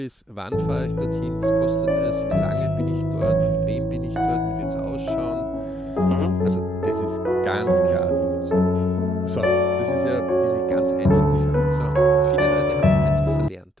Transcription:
grand piano
0.52 A1 A4
0.97 E3 B4
1.43 E4 C#5
1.88 C#4 D5
2.31 G#1 E5
2.78 B3 E4
3.22 A1 C#5
3.69 E3
4.16 E4 F#5
4.62 C#4
5.08 E4 E5
5.53 C#4
5.96 F#2 G#4
6.40 F#3 A4
6.83 E4 A4
7.25 F#4 B4
7.67 F2 C#5
8.11 C#4 G#4
8.51 F#2 A4
8.98 A3
9.43 F#4 D5
9.88 C#4
10.28 F#4 C#5
10.71 C#4
11.05 D2
11.10 A4
11.54 B3 B4
11.95 F#4 C#5
12.38 D4 D5
12.83 D2 E5
13.26 E4 G#4

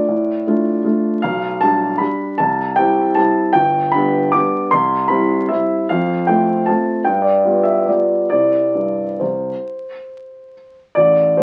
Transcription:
grand piano
Already playing: D5
0.09 A2
0.47 A3 D4 F4
0.84 A3 D4 F4
1.22 B1 F5
1.61 G3 D4 G4 A5
1.98 G3 D4 G4 B5
2.38 C2 A5
2.76 G3 C4 E4 G5
3.15 G3 C4 E4 A5
3.53 G1 G5
3.92 G3 B3 D4 B5
4.32 G3 B3 D4 D6
4.71 C2 C6
5.08 G3 C4 E4 B5
5.49 G3 C4 E4 E5
5.89 F2 F5
6.27 A3 C4 F4 G5
6.66 A3 C4 F4 A5
7.04 G2 G5
7.22 D5
7.44 G3 B3 F4
7.63 E5
7.86 G3 B3 F4 D5
8.30 C3 C4 E4 D5
8.75 G2
9.20 C2 C5
10.95 A1 D5
11.37 A3 C5

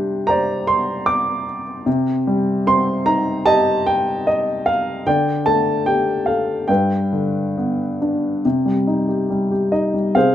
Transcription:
upright piano
Already playing: C3 G3 D4 G4 G5 C6
0.27 C5 D5 A#5
0.67 C6
1.06 D6
1.86 C3
2.27 G3
2.67 C4 C6
3.06 D#4 A#5
3.46 G4 D#5 A5
3.86 G5
4.27 D#5
4.66 F5
5.07 D3 D5 G5
5.46 A3 A5
5.86 G4 G5
6.26 A4 F5
6.68 G2 B4 G5
7.12 D3
7.57 B3
8.02 D4
8.45 C3
8.66 G3
8.87 D#4
9.09 G4
9.30 G3
9.51 G4
9.72 D#4 D#5
9.94 G3
10.15 C3 G#4 C5 F5

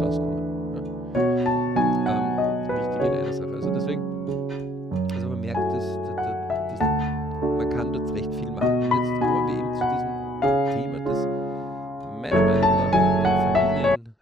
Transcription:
grand piano
Already playing: D2 E3 A3 D4 E4 B4
1.15 B2 F#4 C#5
1.46 A5
1.75 F#3 B3 D#4 G#5
2.06 F#5
2.38 D#5
2.69 B4
3.00 C#3 F#4 C#5
3.62 F#3 G#3 C#4
4.28 C#3
4.91 F#2
5.54 A3 E4 F#4 G#5
6.18 F#5
6.50 E5
6.80 D2 F#5 A5
7.42 A3 D4 F#4
8.61 B2 F#4 D#5
8.91 B5
9.21 B3 D#4 F#4 G#5
9.81 F#5
10.42 C#3 G#4 F5
11.05 G#3 C#4 F4
12.31 F#1 F#2 E4 A4 C#5
12.63 A5
12.93 F#3 A3 E4 G#5
13.25 F#5
13.55 E5
13.84 C#5

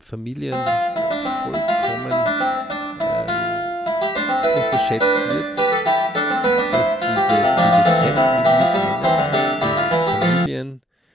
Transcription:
harpsichord
0.52 C4
0.67 F4
0.96 E4
1.11 D4
1.25 C4
1.54 E4
1.68 F4
1.83 G4
2.11 E4
2.26 D4
2.40 C4
2.70 D4
3.00 E4
3.28 F4
3.86 E4
4.02 G4
4.16 D4 C5
4.29 C4
4.43 E4 B4
4.57 A4
4.72 G4
5.01 D4 B4
5.16 C5
5.29 D5
5.57 G4 B4
5.72 A4
5.86 E4 G4
6.15 D4 A4
6.30 C4
6.44 B3 B4
6.58 D4
6.73 E4 C5
7.02 F4
7.16 G4
7.29 F4 A4
7.43 C3
7.57 F3 D4 G4
7.72 F4
7.85 E3 C4 A4
8.01 D3
8.16 C3 E4
8.45 E3 G4
8.60 F3
8.74 G3
9.04 E3 C4 C5
9.18 D3
9.33 C3 D4 A4
9.61 D3 E4 G4
9.77 F4
9.91 E3 E4
10.07 G4
10.21 F3 F4 A4

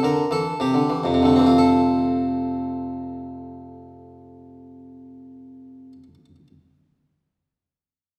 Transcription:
harpsichord
0.03 D3 A#4
0.31 E3 A4
0.60 C3 G4
0.74 D3
0.90 E3
1.04 F2 C3
1.14 C3
1.22 D3 A3
1.36 E3 C4
1.46 F4
1.58 A4

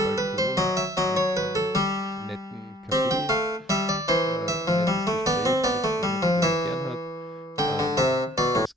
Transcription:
harpsichord
Already playing: G3
0.00 A4
0.18 B4
0.38 C5
0.57 F#3 D#5
0.77 E5
0.97 F#3 D#5
1.17 C#5
1.37 B4
1.55 A4
1.75 G3 G4
2.92 C4 G4
3.11 G5
3.29 A3 F5
3.69 G3 E5
3.89 D5
4.08 E3 C5
4.48 E5
4.68 F3
4.87 G3
5.07 A3
5.26 B3 D5
5.45 C4
5.64 B3 D5
5.84 A3
6.03 G3
6.22 F3
6.42 E3 E5
7.58 D3 G5
7.79 D3
7.97 C3 E5
8.38 B2 D5
8.55 A2

